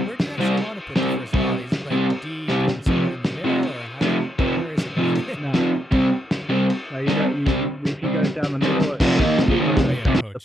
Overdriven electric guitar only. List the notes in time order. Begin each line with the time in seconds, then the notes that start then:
0.38 C3 G3 C4
0.96 C3 G3 C4
1.34 C3 G3 C4
1.91 C3 G3 C4
2.49 C3 G3 C4
2.87 F2 C3 F3
3.44 F2 C3 F3
4.01 F2 C3 F3
4.39 F2 C3 F3
4.97 F2 C3 F3
5.54 F2 C3 F3
5.91 C3 G3 C4
6.49 C3 G3 C4
7.07 C3 G3 C4
7.46 C3 G3 C4
8.04 C3 G3 C4
8.62 C3 G3 C4
9.00 F2 C3 F3
9.19 D#3 A#3 D#4
9.39 F2 C3
9.49 A#2 F3
9.59 G#2 D#3 G#3
9.78 F2 C3
10.06 F2 C3
10.16 A#2 F3